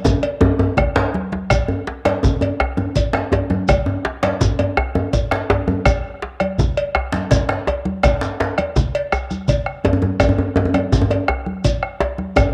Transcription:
0.04 bombo low, djembe slap, djembe tone, low conga, shekere
0.23 bombo rim, cowbell, high conga
0.41 high conga, djembe tone, djembe bass
0.59 djembe tone, djembe bass
0.77 bombo rim, bombo low, cowbell, low conga, djembe bass
0.95 djembe slap, low conga, djembe bass
1.14 djembe slap, high conga
1.32 djembe slap, high conga
1.50 bombo rim, bombo low, cowbell, low conga, djembe bass, shekere
1.68 djembe tone
1.87 djembe slap, high conga
2.05 bombo rim, cowbell, djembe slap, high conga
2.23 bombo low, djembe tone, low conga, shekere
2.41 cowbell, djembe tone
2.60 bombo rim, djembe slap, djembe bass
2.77 bombo rim, djembe tone, high conga
2.96 bombo low, cowbell, low conga, shekere
3.13 bombo rim, djembe slap
3.32 cowbell, djembe slap, djembe tone, high conga
3.50 bombo rim, high conga, djembe tone
3.68 bombo rim, bombo low, cowbell, low conga, djembe bass, shekere
3.86 djembe tone
4.05 djembe slap, high conga
4.23 bombo rim, cowbell, djembe slap, high conga
4.41 bombo low, djembe tone, low conga, shekere
4.59 cowbell, djembe tone
4.77 bombo rim, djembe slap, djembe bass
4.95 bombo rim, high conga, djembe tone
5.13 bombo low, cowbell, low conga, shekere
5.31 bombo rim, djembe slap
5.50 cowbell, djembe slap, djembe tone, high conga
5.68 bombo rim, high conga, djembe tone
5.86 bombo rim, bombo low, cowbell, djembe bass, low conga, shekere
6.22 djembe slap, high conga
6.40 bombo rim, cowbell, high conga
6.58 bombo low, djembe tone, low conga, shekere
6.77 cowbell
6.95 bombo rim, djembe slap, djembe bass
7.12 bombo rim, djembe slap, high conga
7.31 bombo low, cowbell, djembe slap, low conga, shekere
7.49 bombo rim, djembe slap
7.67 cowbell, djembe slap, djembe tone, high conga
7.85 bombo rim, high conga
8.03 bombo rim, bombo low, cowbell, djembe slap, high conga, djembe bass, low conga, shekere
8.21 djembe slap, shekere
8.40 bombo rim, djembe slap
8.58 bombo rim, cowbell, high conga
8.76 bombo rim, bombo low, djembe slap, djembe tone, low conga, shekere
8.94 cowbell, djembe slap
9.12 bombo rim, djembe slap, high conga, djembe bass, shekere
9.30 bombo rim, djembe slap, high conga, shekere
9.48 bombo low, cowbell, low conga, shekere
9.66 bombo rim
9.84 cowbell, djembe slap, high conga, djembe tone
9.93 djembe tone
10.02 high conga, djembe tone
10.20 bombo rim, bombo low, cowbell, djembe tone, low conga, djembe bass, shekere
10.29 djembe tone
10.38 djembe tone
10.56 djembe slap, high conga, djembe tone
10.65 djembe tone
10.74 bombo rim, cowbell, high conga, djembe tone
10.92 bombo low, djembe tone, low conga, shekere
11.01 djembe tone
11.10 cowbell, djembe tone
11.28 bombo rim, djembe slap, djembe bass
11.46 bombo rim, high conga
11.64 bombo low, cowbell, low conga, shekere
11.83 bombo rim
12.00 cowbell, djembe slap, high conga, djembe tone
12.18 bombo rim, high conga
12.36 bombo rim, bombo low, cowbell, djembe tone, low conga, djembe bass, shekere

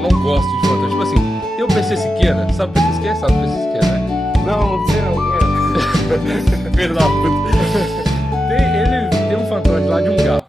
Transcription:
Already playing: G3
0.10 F#2 B3 D4 G4 C#6, kick, open hi-hat
0.15 B5
0.37 kick
0.63 G2 D3 G3 B3 D4 G4, snare, open hi-hat
0.90 G3 B3 D4 G4 B5
1.16 A2 E3 A3 C#4 A4 A5, kick, open hi-hat
1.42 A3 C#4 A4, muted fingered electric bass stroke
1.69 G2 A2 E3 A3 C#4 A4 F#5, snare, open hi-hat
1.96 A3 C#4 A4 F5
2.00 E5
2.22 F#2 E3 A3 C#4 A4, kick, open hi-hat
2.49 kick
2.75 E2 A2 E3 A3 C#4 A4 A5, snare, open hi-hat
3.01 A3 C#4 A4
3.22 F5
3.28 D2 D3 F#3 A3 D4 F#4 F#5, kick, open hi-hat
3.54 A3 D4 F#4 E5, muted fingered electric bass stroke
3.80 B1 D3 F#3 A3 D4 F#4, snare, open hi-hat
4.07 A3 D4 F#4 F#5
4.34 A1 F#3 A3 D4 F#4 A5, kick, open hi-hat
4.62 B5, kick
4.87 F#1 D3 F#3 A3 D4 F#4 A5, snare
5.13 A3 D4 F#4 D6
5.39 G1 G2 D3 G3 B3 D4 G4, kick, open hi-hat
5.67 G3 B3 D4 G4
5.93 A1 G2 D3 G3 B3 D4 G4, snare
6.20 G3 B3 D4 G4
6.46 B1 G3 B3 D4 G4, kick, open hi-hat
6.74 kick
6.99 G1 G2 D3 G3 B3 D4 G4 B5, snare
7.25 G3 B3 D4 G4
7.52 A1 A2 E3 A3 C#4 A4 A5, kick, open hi-hat
7.79 A3 C#4 A4
8.05 C#2 A2 E3 A3 C#4 A4 A5, snare, open hi-hat
8.32 A3 C#4 A4 F#5
8.58 E2 E3 A3 C#4 A4, kick, open hi-hat
8.85 kick
9.11 G2 A2 E3 A3 C#4 A4 E5, snare, open hi-hat
9.38 A3 C#4 A4
9.64 F#2 D3 A3 D4 F#4 D5, kick, open hi-hat
9.91 A3 D4 F#4
10.17 D2 D3 A3 D4 F#4, snare, open hi-hat

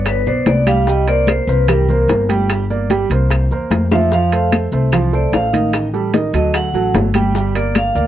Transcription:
Already playing: G1 B3 B4 D5
0.06 B4, high bongo, high conga, high timbale, claves, maracas
0.26 B1 B3 B4 C5 D5, high bongo, high conga, maracas
0.46 C2 D5, high bongo, low bongo, high conga, high timbale, maracas
0.67 G3 G4 F5 G5, high bongo, high conga, high timbale, claves, maracas
0.87 G3 G4 D#5 G5, high bongo, high conga, maracas
1.07 A#3 A#4 C5 D5, high conga, high timbale, maracas
1.27 C5, high bongo, high conga, high timbale, claves, maracas
1.47 C2 A#3 A#4 B4 C5, high conga, maracas
1.68 G3 G4 A#4 G5, high bongo, high conga, low conga, high timbale, claves, maracas
1.89 A#3 A#4 C5, high conga, low conga, maracas
2.08 G1, high bongo, low bongo, high conga, high timbale, maracas
2.29 G3 G4 G5, high conga, high timbale, maracas
2.50 high bongo, high conga, high timbale, claves, maracas
2.70 A#3 A#4 D5, high bongo, high conga, maracas
2.90 G3 G4 G5, high bongo, high conga, high timbale, maracas
3.10 C2 A#3 A#4 C5, high conga, high timbale, maracas
3.30 high bongo, high conga, high timbale, claves, maracas
3.51 E2 A#3 A#4 C5, high bongo, high conga, maracas
3.70 F2, high bongo, low bongo, high conga, high timbale, maracas
3.91 F3 F4 E5 F5, high bongo, high conga, high timbale, claves, maracas
4.12 F3 F4 F5, high bongo, high conga, maracas
4.32 A3 A4 C5, high conga, high timbale, maracas
4.52 high bongo, high conga, high timbale, claves, maracas
4.72 C2 A3 A4 C5, high conga, maracas
4.92 F3 F4 F5, high bongo, high conga, low conga, high timbale, claves, maracas
5.13 A3 A4 C5 D5, high conga, maracas
5.32 A1 F5, high bongo, low bongo, high conga, high timbale, maracas
5.53 D#3 D#4 D#5, high conga, high timbale, maracas
5.73 high bongo, high conga, high timbale, claves, maracas
5.94 G3 G4 A4, high bongo, high conga, maracas
6.14 D#3 D#4 D#5, high bongo, high conga, high timbale, maracas
6.33 D2 F#3 F#4 A4 D#5, high conga, high timbale, maracas
6.54 F#5, high bongo, high conga, high timbale, claves, maracas
6.74 A1 F#3 F#4 A4, high bongo, high conga, maracas
6.94 G1, high bongo, low bongo, high conga, high timbale, low timbale, maracas
7.14 G3 G4 G5, high bongo, high conga, high timbale, claves, maracas
7.35 G3 G4 G5, high bongo, high conga, maracas
7.55 A#3 A#4 D5, high conga, high timbale, maracas
7.75 F5, high bongo, high conga, high timbale, claves, maracas
7.95 D2 A#3 A#4 D5, high conga, maracas

